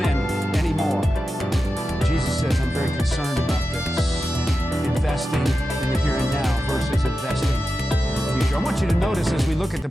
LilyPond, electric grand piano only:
\new Staff \with { instrumentName = "Electric grand piano" } { \clef bass \time 4/4 \key c \major \tempo 4 = 122 r16 <b, f g b>4~ <b, f g b>16 <b, f g d'>8. <b, f g d'>8 <b, f g>8. <b, e g e'>8~ | <b, e g e'>16 <b, e g d'>16 r4 <b, e g d'>16 r2 r16 | r16 <b, e g b>4~ <b, e g b>16 <b, e g d'>8. <b, e g d'>8 <b, e g b>16 r4 | r16 <c g a e'>16 r4 <c g a e'>16 r2 r16 |
r16 <c g a d'>4~ <c g a d'>16 <c g a e'>8. <c g a e'>8 <c g a d'>16 r4 | }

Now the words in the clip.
in anymore. And Jesus says, I'm very concerned about this. Investing in the here and now versus investing in the future. I want you to notice as we look at the